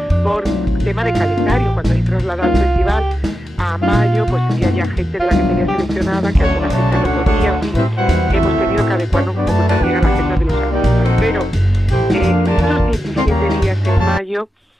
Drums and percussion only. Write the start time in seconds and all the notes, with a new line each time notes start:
0.10 kick, ride
0.45 kick, snare, hi-hat pedal, ride
0.67 kick, ride
0.80 kick, ride
1.15 kick, snare, hi-hat pedal, ride
1.37 ride
1.50 kick, ride
1.84 kick, snare, hi-hat pedal, ride
2.06 ride
2.19 kick, ride
2.54 kick, snare, hi-hat pedal, ride
2.76 kick
2.89 kick, ride
3.11 ride
3.24 kick, snare, hi-hat pedal, ride
3.46 ride
3.58 kick, ride
3.93 kick, snare, hi-hat pedal, ride
4.15 ride
4.28 kick, ride
4.50 snare
4.62 kick, snare, hi-hat pedal, ride
4.84 ride
4.97 kick, ride
5.31 kick, snare, hi-hat pedal, ride
5.78 snare
5.89 snare
6.01 snare, hi-hat pedal
6.12 snare
6.23 snare
6.35 kick, crash
6.70 kick, hi-hat pedal, ride
6.92 ride
7.05 kick, ride
7.26 kick, crash
7.40 hi-hat pedal
7.62 snare, ride
7.74 kick, ride
8.09 kick, snare, hi-hat pedal, ride
8.30 kick, ride
8.43 kick, ride
8.77 kick, hi-hat pedal, ride
9.00 ride
9.12 kick, ride
9.47 kick, hi-hat pedal, ride
9.69 ride
9.81 kick
10.03 kick, crash
10.15 hi-hat pedal
10.37 kick
10.49 kick, ride
10.84 kick, hi-hat pedal, ride
11.05 ride
11.18 kick, ride
11.41 ride
11.53 kick, hi-hat pedal, ride
11.75 ride
11.88 kick, ride
12.10 snare, ride
12.23 hi-hat pedal
12.45 ride
12.58 kick, ride
12.80 kick
12.93 kick, hi-hat pedal, ride
13.05 snare
13.16 snare
13.27 kick, ride
13.50 snare
13.62 kick, hi-hat pedal, ride
13.85 ride
13.97 kick